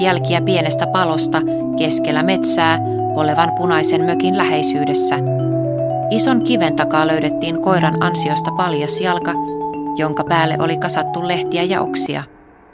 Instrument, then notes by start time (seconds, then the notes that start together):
marimba
0.09 C3
0.21 E5
0.34 E4
0.47 E5
0.60 D5
0.72 E5
0.84 F#5
0.96 E5
1.09 E4
1.22 D4
1.35 E4
1.48 E5
1.61 C4
1.73 E5
1.86 E4
1.98 E5
2.10 C4
2.22 E5
2.35 E4
2.48 E5
2.60 A2
2.73 F#5
2.85 F#4
2.99 F#5
3.10 E5
3.23 F#5
3.36 G#5
3.48 F#5
3.62 F#4
3.73 E4
3.87 F#4
3.99 F#5
4.12 C#4
4.25 F#5
4.38 F#4
4.51 F#5
4.63 C#4
4.75 F#5
4.88 F#4
5.01 F#5
5.13 C3
5.27 E5
5.39 E4
5.52 E5
5.65 D5
5.78 E5
5.90 F#5
6.03 E5
6.16 E4
6.29 D4
6.41 E4
6.54 E5
6.67 D4
6.79 E5
6.92 E4
7.04 E5
7.17 D4
7.29 E5
7.42 E4
7.54 E5
7.67 E3
7.81 A5
7.93 A4
8.06 A5
8.18 G#5
8.30 A5
8.45 B5
8.56 A5
8.69 A4
8.83 G#4
8.97 A4
9.09 A5
9.22 D4
9.35 A5
9.48 A4
9.61 A5
9.74 D4
9.86 A5
10.01 A4
10.14 A5
10.27 D3
10.41 F#5
10.54 F#4
10.68 F#5
10.81 E5
10.94 F#5
11.07 G#5
11.20 F#5
11.33 F#4
11.46 E4
11.60 F#4
11.73 F#5
11.87 C#4
12.01 F#5